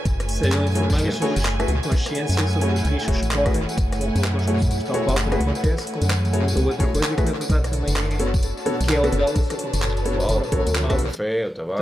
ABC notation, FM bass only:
X:1
M:4/4
L:1/16
Q:"Swing 16ths" 1/4=129
K:F#m
V:1 name="FM bass" clef=bass
F,,,3 F,,6 z2 F,,,3 C,, z | z3 F,,4- F,, C,, z E,,, A,,,3 F,,, z | F,,,3 F,,6 z2 F,,,3 C,, z | z3 F,,4- F,, C,, z2 F,,, z4 |
B,,,3 F,,,6 z2 B,,,3 F,,, z | z3 F,,,4- F,,, F,,, z A,,, D,,3 B,,, z |]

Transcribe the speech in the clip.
sejam informadas sobre os, e consciência sobre os riscos que correm com, com, com os consumos, tal qual como acontece com muita outra coisa e que na verdade também é e que é legal o seu consumo. O Portanto, álcool, o álcool, café, o tabaco.